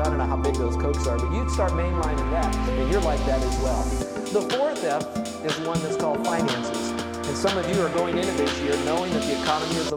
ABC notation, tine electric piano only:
X:1
M:4/4
L:1/16
Q:"Swing 16ths" 1/4=121
K:Ephr
V:1 name="Tine electric piano"
[CEFA]3 [CEFA]12- [CEFA] | [B,CEA]3 [A,CEG]6- [A,CEG] [B,CEG]4 [B,CEG]2 | [B,DEG]3 [B,DEG]12- [B,DEG] | [_B,DF_B]3 [B,DFB]8- [B,DFB]3 z2 |
[CEFA]3 [CEFA]12- [CEFA] |]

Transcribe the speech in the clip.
I don't know how big those Cokes are, but you'd start mainlining that, and you're like that as well. The fourth F is one that's called finances. And some of you are going into this year knowing that the economy is a